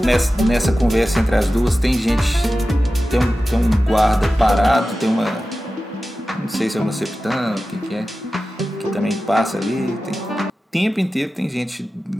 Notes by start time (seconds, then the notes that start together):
Already playing: D3 F#3 G3 E4
0.03 E1 E4, closed hi-hat, shaker
0.13 E4, kick, snare, clap, closed hi-hat, open hi-hat, shaker
0.38 E1 D3 F#3 G3 G4, closed hi-hat, open hi-hat, shaker
0.47 closed hi-hat
0.54 closed hi-hat, shaker
0.63 G1 F3 A3 A#3 G4, kick, closed hi-hat, shaker
0.80 closed hi-hat
0.89 closed hi-hat, open hi-hat, shaker
1.06 G1, closed hi-hat, shaker
1.16 kick, snare, clap, closed hi-hat, shaker
1.41 G1, closed hi-hat, open hi-hat, shaker
1.57 shaker
1.67 kick, closed hi-hat, shaker
1.82 F1, closed hi-hat
1.93 closed hi-hat, open hi-hat, shaker
2.08 G1 D4, closed hi-hat, shaker
2.18 kick, snare, clap, closed hi-hat, shaker
2.34 F4
2.43 G1 F3 A3 A#3 A#4, closed hi-hat, open hi-hat, shaker
2.52 closed hi-hat
2.59 closed hi-hat, shaker
2.68 B1 A3 C#4 D4 B4, kick, closed hi-hat, shaker
2.85 closed hi-hat
2.95 closed hi-hat, open hi-hat, shaker
3.11 B1 F#4, closed hi-hat, shaker
3.21 F#4, kick, snare, clap, closed hi-hat, shaker
3.46 B1, closed hi-hat, open hi-hat, shaker
3.63 shaker
3.72 kick, clap, closed hi-hat, shaker
3.88 A1 E4
3.97 closed hi-hat, open hi-hat, shaker
4.13 F#1, closed hi-hat, shaker
4.23 E4, kick, snare, clap, closed hi-hat, open hi-hat, shaker
4.39 E4, snare
4.49 B1 A3 C#4 D4 B4, closed hi-hat, open hi-hat, shaker
4.57 closed hi-hat
4.65 snare, closed hi-hat, shaker
4.74 G3 B3 C4 A4, closed hi-hat, crash
5.00 closed hi-hat, open hi-hat
5.26 B3, clap, closed hi-hat
5.42 G3
5.52 C4, closed hi-hat, open hi-hat
5.67 G3
5.77 E4, closed hi-hat
5.93 G3, closed hi-hat
6.03 closed hi-hat, open hi-hat
6.18 B3
6.28 G3, clap, closed hi-hat
6.54 G3 B3 C4 C5, closed hi-hat, open hi-hat
6.70 closed hi-hat
6.79 D3 F#3 G3 E4, closed hi-hat
7.05 closed hi-hat, open hi-hat
7.31 B3, clap, closed hi-hat
7.47 F#3
7.57 D4, closed hi-hat, open hi-hat
7.72 F#3
7.82 E4, closed hi-hat
7.98 F#3
8.08 closed hi-hat, open hi-hat
8.24 B3
8.33 F#3, clap, open hi-hat
8.59 D3 F#3 G3 G4, closed hi-hat, open hi-hat
8.84 F3 G3 A3 A#3 G4, closed hi-hat, riser
9.01 closed hi-hat
9.11 closed hi-hat, open hi-hat
9.36 A#3, clap, closed hi-hat
9.52 G3
9.62 D4, closed hi-hat, open hi-hat
9.77 G3
9.88 F4, closed hi-hat
10.03 G3, closed hi-hat
10.13 closed hi-hat, open hi-hat
10.29 A#3 D4
10.39 G3, clap, closed hi-hat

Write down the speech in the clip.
Nessa, nessa conversa entre as duas, tem gente. Tem um, tem um guarda parado, tem uma. Não sei se é uma septã, o que, que é. Que também passa ali. Tem tempo inteiro tem gente